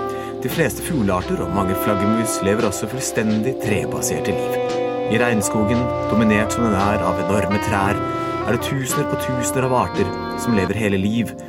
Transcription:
Already playing: upright bass A1, grand piano G3 B3 C4 A4, tenor saxophone G4
0.49 upright bass C2, brush sweep, snare, hi-hat pedal
1.20 snare
1.25 tenor saxophone E4
1.49 grand piano D3 A3
1.55 upright bass D2, grand piano C4, brush sweep
1.60 grand piano F#4
2.59 brush sweep, snare, hi-hat pedal
3.29 snare
3.63 upright bass G1, grand piano B2 G3 B3 F#4, brush sweep, snare
3.68 tenor saxophone B3
4.69 brush sweep, snare, hi-hat pedal
5.03 upright bass B1
5.38 upright bass D2
5.42 tenor saxophone D4
5.73 upright bass B1, brush sweep, snare
6.46 tenor saxophone E4
6.79 tenor saxophone D4, brush sweep, snare, hi-hat pedal
7.13 upright bass G1
7.48 upright bass F#1, tenor saxophone D#4
7.81 upright bass G1, grand piano B2 D3 G3, brush sweep
7.86 tenor saxophone E4, grand piano F#4
8.41 tenor saxophone F#4
8.53 tenor saxophone E4
8.60 tenor saxophone D4
8.67 tenor saxophone E4
8.89 tenor saxophone D4, brush sweep, snare, hi-hat pedal
9.62 tenor saxophone A#3
9.92 upright bass F#1, grand piano E3 A#3 C#4, brush sweep, snare
9.97 grand piano F#4

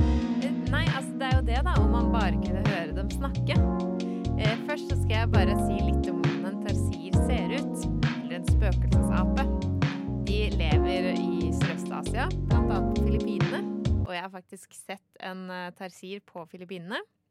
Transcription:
Already playing: analog synth bass C#2, synth keys F3 A#3
0.00 synth keys B3 D#4
0.22 closed hi-hat
0.42 closed hi-hat
0.67 analog synth bass G#1, closed hi-hat
0.87 snare, closed hi-hat
1.31 analog synth bass B1, kick, closed hi-hat
1.56 closed hi-hat
1.75 synth keys F#3 G#3 C#4 D#4, kick, closed hi-hat
2.00 closed hi-hat
2.21 closed hi-hat
2.45 analog synth bass F#1, closed hi-hat
2.65 snare, closed hi-hat
2.91 analog synth bass B1
3.10 analog synth bass B1, closed hi-hat
3.35 analog synth bass B1, closed hi-hat
3.54 synth keys F#3 A#3 C#4 F4, kick, closed hi-hat
3.80 closed hi-hat
4.00 closed hi-hat
4.25 analog synth bass D#1, closed hi-hat
4.45 snare, closed hi-hat
4.70 closed hi-hat
4.90 analog synth bass F#1, closed hi-hat
5.14 closed hi-hat
5.33 synth keys G#3 A#3 C#4 F4, kick, closed hi-hat
5.59 closed hi-hat
5.79 analog synth bass C#2, closed hi-hat
6.04 closed hi-hat
6.24 snare, closed hi-hat
6.69 analog synth bass F#1, closed hi-hat
6.93 closed hi-hat
7.12 analog synth bass C#2, synth keys F3 A#3 B3 D#4, kick, closed hi-hat
7.38 closed hi-hat
7.58 closed hi-hat
7.83 analog synth bass G#1, closed hi-hat
8.03 snare, closed hi-hat
8.48 analog synth bass B1, kick, closed hi-hat
8.72 closed hi-hat
8.91 synth keys F#3 G#3 C#4 D#4, kick, closed hi-hat
9.17 closed hi-hat
9.37 closed hi-hat
9.62 analog synth bass F#1, closed hi-hat
9.82 snare, closed hi-hat
10.07 analog synth bass B1
10.27 analog synth bass B1, closed hi-hat
10.52 analog synth bass B1, closed hi-hat
10.70 synth keys F#3 A#3 C#4 F4, kick, closed hi-hat
10.96 closed hi-hat
11.16 closed hi-hat
11.41 analog synth bass D#1, closed hi-hat
11.61 snare, closed hi-hat
11.86 closed hi-hat
12.06 analog synth bass F#1, closed hi-hat
12.31 closed hi-hat
12.50 synth keys G#3 A#3 C#4 F4, kick, closed hi-hat
12.76 closed hi-hat
12.96 analog synth bass C#2, closed hi-hat
13.20 closed hi-hat
13.40 snare, closed hi-hat
13.85 analog synth bass F#1, kick, closed hi-hat

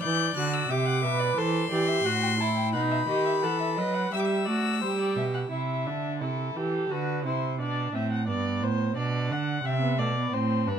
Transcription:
0.00 cello E3, violin D5 G6
0.36 cello D3, viola F#4, violin F#6
0.53 violin E6
0.70 cello C3, viola G4, violin E5 D6
0.86 violin F#5
1.03 cello B2, viola B4, violin E5
1.20 violin D5
1.36 cello E3, viola A4, violin C5 C6
1.71 cello E3, viola G4, violin D5
1.87 violin E5
2.05 cello A2, viola F#4, violin F#5
2.22 violin G5
2.40 viola E4, violin A5
2.56 violin G5
2.73 cello B2, viola D#4, violin F#5 B5
2.91 violin E5
3.08 cello D#3, viola G4, violin D#5
3.25 violin E5
3.42 cello E3, viola A4, violin F#5
3.60 violin E5
3.76 cello F#3, viola B4, violin D#5
3.94 violin F#5
4.12 cello G3, viola G4, violin E5 E6
4.19 violin D6
4.26 violin E6
4.45 cello A3, viola F#4, violin D5
4.81 cello G3, viola G4, violin C5
4.99 violin D5
5.16 cello B2, violin E5
5.34 violin F#5
5.51 cello C3, viola E4, violin E5
5.86 cello D3, viola D4
6.21 cello C3, viola E4, violin A4
6.56 cello E3, viola G4
6.90 cello D3, viola F#4, violin B4
7.25 cello C3, viola E4, violin C5
7.59 cello B2, viola D4, violin D5
7.94 cello A2, viola C4, violin E5
8.12 violin F#5
8.28 cello G2, viola B3, violin D5
8.62 cello A2, violin C5
8.96 cello B2, viola D4, violin D5
9.31 cello D3, violin F#5
9.65 cello C3, viola C4, violin E5
9.82 viola B3
9.99 cello B2, viola A3, violin D5
10.17 viola B3
10.33 cello A2, viola C4, violin C5
10.66 cello G2, viola D4, violin B4

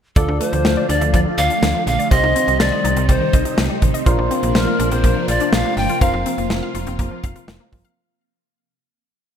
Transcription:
0.16 fm bass D2, string machine D3 F3 A3 F4, synth keys D4 F4 A4 D5, pan flute A4, synth arpeggio sound D5, kick, closed hi-hat
0.28 fm bass D2, synth arpeggio sound D4
0.40 synth arpeggio sound A3, pan flute C5, closed hi-hat
0.53 fm bass D2, synth arpeggio sound F3, closed hi-hat
0.65 fm bass D2, synth arpeggio sound D3, snare
0.77 synth arpeggio sound D5
0.89 fm bass D2, synth arpeggio sound D4, pan flute D5, closed hi-hat
1.01 fm bass D2, synth arpeggio sound A3, closed hi-hat
1.14 fm bass D2, synth arpeggio sound F3, pan flute D5, kick, closed hi-hat
1.26 synth arpeggio sound D3
1.38 fm bass D2, synth arpeggio sound D5, pan flute F5, closed hi-hat
1.50 synth arpeggio sound D4, closed hi-hat
1.62 fm bass D2, snare
1.75 synth arpeggio sound F3
1.87 fm bass A#1, synth arpeggio sound D3, pan flute F5, closed hi-hat
1.99 synth arpeggio sound D5, closed hi-hat
2.11 fm bass C2, string machine C3 D#3 G3 D#4, synth keys C4 D#4 G4 C5, synth arpeggio sound D#5, pan flute D#5, kick, closed hi-hat
2.23 fm bass C2, synth arpeggio sound D#4
2.35 synth arpeggio sound C4, closed hi-hat
2.48 fm bass C2, synth arpeggio sound G3, closed hi-hat
2.60 fm bass C2, synth arpeggio sound D#3, pan flute D5, snare
2.72 synth arpeggio sound D#5
2.84 fm bass C2, synth arpeggio sound D#4, closed hi-hat
2.97 fm bass C2, synth arpeggio sound C4, closed hi-hat
3.09 fm bass C2, synth arpeggio sound G3, pan flute C5, kick, closed hi-hat
3.21 synth arpeggio sound D#3
3.33 fm bass C2, synth arpeggio sound D#5, kick, closed hi-hat
3.45 synth arpeggio sound D#4, closed hi-hat
3.58 fm bass C2, snare
3.70 synth arpeggio sound G3
3.82 fm bass A1, synth arpeggio sound D#3, kick, closed hi-hat
3.94 synth arpeggio sound D#5, closed hi-hat
4.06 fm bass A#1, string machine F3 A#3 D4, synth keys D4 F4 A#4 C5, synth arpeggio sound F4, kick, closed hi-hat
4.19 fm bass A#1, synth arpeggio sound D4
4.31 synth arpeggio sound C4, closed hi-hat
4.43 fm bass A#1, synth arpeggio sound A#3, closed hi-hat
4.55 fm bass A#1, synth arpeggio sound F3, pan flute A#4, snare
4.67 synth arpeggio sound F4
4.79 fm bass A#1, synth arpeggio sound D4, closed hi-hat
4.91 fm bass A#1, synth arpeggio sound C4, pan flute C5, closed hi-hat
5.04 fm bass A#1, synth arpeggio sound A#3, kick, closed hi-hat
5.16 synth arpeggio sound F3
5.28 fm bass A#1, synth arpeggio sound F4, pan flute D5, closed hi-hat
5.40 synth arpeggio sound D4, closed hi-hat
5.52 fm bass A#1, pan flute F5, snare
5.65 synth arpeggio sound A#3
5.77 fm bass G1, synth arpeggio sound F3, pan flute G5, open hi-hat
5.89 synth arpeggio sound F4, closed hi-hat
6.01 fm bass F1, synth keys C4 F4 A#4 C5, string machine F4, pan flute F5, synth arpeggio sound F5, kick, closed hi-hat
6.13 fm bass F1, synth arpeggio sound F4
6.26 synth arpeggio sound C4, closed hi-hat
6.38 fm bass F1, synth arpeggio sound A#3, closed hi-hat
6.50 fm bass F1, synth arpeggio sound F3, snare
6.63 synth arpeggio sound F5
6.75 fm bass F1, synth arpeggio sound F4, closed hi-hat
6.87 fm bass F1, synth arpeggio sound C4, closed hi-hat
6.99 fm bass F1, synth arpeggio sound A#3, kick, closed hi-hat
7.11 synth arpeggio sound F3
7.24 fm bass F1, synth arpeggio sound F5, kick, closed hi-hat
7.36 synth arpeggio sound F4, closed hi-hat
7.48 fm bass F1, snare
7.60 synth arpeggio sound A#3
7.72 fm bass G1, synth arpeggio sound F3, kick, open hi-hat
7.85 synth arpeggio sound F5, closed hi-hat

